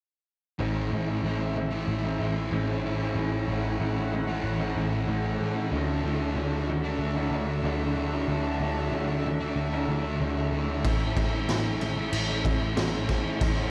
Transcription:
0.59 A1 A2 E3 A3 C#4 E4 A4 E5
0.91 A1 A2 E3 A3 C#4 E4
1.08 A3 C#4 E4
1.23 A1 A2 E3 A3 C#4 E4
1.38 E3 A3
1.55 E3 A3 C#4 E4, muted distorted electric guitar stroke
1.71 E3 A3, muted clean electric guitar stroke
1.88 A1
2.04 E3 A3 C#4 E4
2.18 A1 A2 E3 A3 C#4 E4
2.36 muted clean electric guitar stroke
2.51 A1 A2 E3 A3 C#4 E4
2.67 E3 A3
2.84 A2 E3 A3
3.00 A3 C#4 E4
3.15 A1 A2 E3 A3 C#4 E4 F#5
3.48 A1 A2 E3 A3 C#4 E4
3.64 A3 C#4 E4
3.80 A1 A2 E3 A3 C#4 E4
3.96 E3 A3
4.11 E3 A3 C#4 E4, muted distorted electric guitar stroke
4.27 E3 A3, muted clean electric guitar stroke
4.44 A1
4.59 E3 A3 C#4 E4
4.75 A1 A2 E3 A3 C#4 E4
4.92 muted clean electric guitar stroke
5.07 A1 A2 E3 A3 C#4 E4
5.23 E3 A3
5.39 A1 A2 E3 A3
5.55 A3 C#4 E4
5.71 D2 D3 F#3 A3 D4 E4 F#4 E5
6.03 D2 D3 F#3 A3 D4 E4
6.20 A3 D4 E4
6.35 D2 D3 F#3 A3 D4 E4
6.53 A3 D4
6.67 F#3 A3 D4 E4, muted distorted electric guitar stroke
6.83 D4, muted clean electric guitar stroke
6.88 A3
6.99 D2
7.16 A3 D4 E4
7.31 D2 D3 F#3 A3 D4 E4
7.49 muted clean electric guitar stroke
7.63 D2 D3 F#3 A3 D4 E4
7.79 A3 D4
7.95 D3 A3 D4
8.13 A3 D4 E4
8.28 D2 D3 F#3 A3 D4 E4
8.59 D2 D3 F#3 A3 D4 E4
8.75 A3 D4 E4
8.92 D2 D3 F#3 A3 D4 E4
9.08 A3 D4
9.24 F#3 A3 D4 E4, muted distorted electric guitar stroke
9.40 A3 D4, muted clean electric guitar stroke
9.56 D2
9.73 A3 D4 E4
9.88 D2 D3 F#3 A3 D4 E4
10.05 muted clean electric guitar stroke
10.20 D2 D3 F#3 A3 D4 E4
10.36 A3 D4
10.52 D2 D3 A3 D4
10.68 A3 D4 E4
10.84 A1 A2 E3 A3 C#4 E4, kick, crash
11.16 A1 A2 E3 A3 C#4 E4, kick, crash
11.33 A3 C#4 E4
11.48 A1 A2 E3 A3 C#4 E4, snare, crash
11.65 E3 A3
11.81 E3 A3 C#4 E4, muted distorted electric guitar stroke, crash
11.97 E3 A3, muted clean electric guitar stroke
12.13 A1, crash
12.29 E3 A3 C#4 E4
12.45 A1 A2 E3 A3 C#4 E4, kick, crash
12.61 muted clean electric guitar stroke
12.76 A1 A2 E3 A3 C#4 E4, snare, crash
12.92 E3 A3
13.09 A2 E3 A3, kick, snare, crash
13.25 A3 C#4 E4
13.41 A1 A2 E3 A3 C#4 E4 F#5, kick, crash

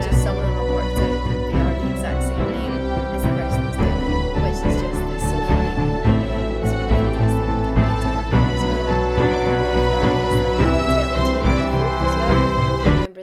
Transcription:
Already playing: B1 B2 F#3 B3 D4 F#4 A4 B4 D5 A5, impact
0.11 B1 B2 F#3 B3 D4 B4 B5, taiko
0.26 D5 D6
0.39 B1 B2 F#3 D4 B4 B5
0.68 B1 B2 F#3 D4
0.96 B1 B2 F#3 B3 D4, taiko
1.25 B1 B2 F#3 D4 B4, taiko low-mid
1.53 C2 G2 C3 E3 G3 C4 E4 C5 E5, taiko
1.81 C2 C3 E3 C4 E4
2.09 C2 C3 E3 C4 E4 F#4 F#5
2.37 C2 C3 E3 E4 E5, taiko
2.53 F#4 F#5
2.65 C2 C3 E3 C4 E4 G4 G5
2.95 C2 C3 E3 E4
3.22 C2 C3 E3 E4 G4 G5, taiko
3.51 C2 C3 E3 C4 E4, taiko low-mid
3.79 D1 D2 A2 D3 F#3 A3 D4 F#4 A4 B4 D5 B5, taiko
4.07 D2 D3 F#3 D4
4.35 D2 D3 F#3 D4 A4 A5
4.64 D2 D3 F#3 D4 B4 B5, taiko
4.78 C5 C6
4.92 D2 D3 F#3 D4 A4 A5
5.21 D2 D3 F#3 D4
5.49 D2 D3 F#3 D4, taiko
5.77 D2 D3 F#3 D4, taiko low-mid
6.05 A1 A2 E3 A3 C4 E4 E5, taiko
6.33 A1 A2 A3 C4 A4
6.61 A1 A2 A3 C4 F#4 A4 F#5
6.90 A1 A2 A3 C4 E4 E5, taiko
7.06 G4 G5
7.18 A1 A2 A3 C4 A4 A5
7.48 A1 A2 A3 C4
7.75 A1 A2 A3 C4 A4 A5, taiko
8.04 A1 A2 A3 C4 A4, taiko low-mid
8.31 B1 F#2 B2 F#3 B3 D4 F#4 B4 D5 B5, taiko
8.61 B1 B2 F#3 D4 B4
8.89 B1 B2 F#3 D4 A4 B4 A5
9.17 B1 B2 F#3 B3 D4 B4 B5, taiko
9.33 D5 D6
9.46 B1 B2 F#3 D4 B4 B5
9.74 B1 B2 F#3 D4
10.02 B1 B2 F#3 B3 D4, taiko
10.31 B1 B2 F#3 D4 B4, taiko low-mid
10.58 C2 G2 C3 E3 C4 E4 G4 C5 E5 E6, taiko
10.87 C2 C3 E3 C4 E4
11.15 C2 C3 E3 C4 E4 C5 C6
11.43 C2 C3 E3 E4 D5 D6, taiko
11.59 E5 E6
11.72 C2 C3 E3 C4 E4 C5 C6
12.00 C2 C3 E3 E4
12.28 C2 C3 E3 E4, taiko
12.56 C2 C3 E3 C4 E4, taiko low-mid
12.85 D1 D2 A2 D3 F#3 D4 F#4 B4 D5 B5, taiko

